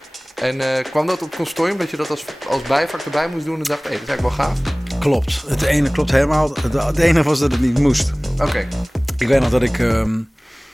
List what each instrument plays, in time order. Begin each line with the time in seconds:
0.04 closed hi-hat, shaker
0.14 open hi-hat, shaker
0.28 closed hi-hat, shaker
0.38 kick, snare, closed hi-hat, shaker
0.52 closed hi-hat, shaker
0.62 snare, open hi-hat, shaker
0.75 closed hi-hat, shaker
0.86 kick, snare, closed hi-hat, shaker
0.99 closed hi-hat, shaker
1.09 snare, open hi-hat, shaker
1.23 closed hi-hat, shaker
1.33 kick, snare, closed hi-hat, shaker
1.47 kick, closed hi-hat, shaker
1.57 snare, open hi-hat, shaker
1.71 closed hi-hat, shaker
1.81 kick, snare, closed hi-hat, shaker
1.94 closed hi-hat, shaker
2.05 snare, open hi-hat, shaker
2.18 closed hi-hat, shaker
2.28 kick, snare, closed hi-hat, shaker
2.42 snare, closed hi-hat, shaker
2.52 snare, open hi-hat, shaker
2.66 snare, closed hi-hat, shaker
2.76 kick, snare, closed hi-hat, shaker
2.89 snare, closed hi-hat, shaker
3.00 snare, open hi-hat, shaker
3.13 snare, closed hi-hat, shaker
3.71 snare
3.85 snare
3.95 snare
4.09 snare
4.19 wobble bass G1, kick, closed hi-hat, crash, shaker
4.33 shaker
4.43 wobble bass F1, open hi-hat, shaker
4.56 closed hi-hat, shaker
4.67 wobble bass A#1, kick, clap, closed hi-hat, shaker
4.81 shaker
4.90 open hi-hat, shaker
5.04 closed hi-hat, shaker
5.14 kick, closed hi-hat, shaker
5.28 kick, shaker
5.38 open hi-hat, shaker
5.51 wobble bass G1, closed hi-hat, shaker
5.62 kick, clap, closed hi-hat, shaker
5.76 shaker
5.86 wobble bass A#1, open hi-hat, shaker
5.99 closed hi-hat, shaker
6.09 kick, closed hi-hat, shaker
6.23 wobble bass G1, shaker
6.33 open hi-hat, shaker
6.47 closed hi-hat, shaker
6.57 kick, clap, closed hi-hat, shaker
6.71 wobble bass G1, shaker
6.81 open hi-hat, shaker
6.94 closed hi-hat, shaker
7.05 kick, closed hi-hat, shaker
7.19 shaker
7.29 open hi-hat, shaker
7.42 kick, closed hi-hat, shaker
7.52 kick, clap, closed hi-hat, shaker
7.66 shaker
7.76 wobble bass G1, open hi-hat, shaker
7.90 closed hi-hat, shaker
8.00 wobble bass G1, kick, closed hi-hat, shaker
8.14 shaker
8.24 wobble bass F1, open hi-hat, shaker
8.37 closed hi-hat, shaker
8.48 wobble bass A#1, kick, clap, closed hi-hat, shaker
8.62 shaker
8.71 open hi-hat, shaker
8.85 closed hi-hat, shaker
8.95 kick, closed hi-hat, shaker
9.09 kick, shaker
9.19 open hi-hat, shaker
9.33 wobble bass G1, closed hi-hat, shaker
9.43 kick, clap, closed hi-hat, shaker
9.57 shaker
9.67 wobble bass A#1, open hi-hat, shaker
9.80 closed hi-hat, shaker
9.90 kick, closed hi-hat, shaker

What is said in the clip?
en kwam dat op consortium, dat je dat als, als bijvak erbij moest doen en dacht, hé, dat is eigenlijk wel gaaf? Klopt. Het ene klopt helemaal. Het, het enige was dat het niet moest. Oké, Ik weet nog dat ik, ehm,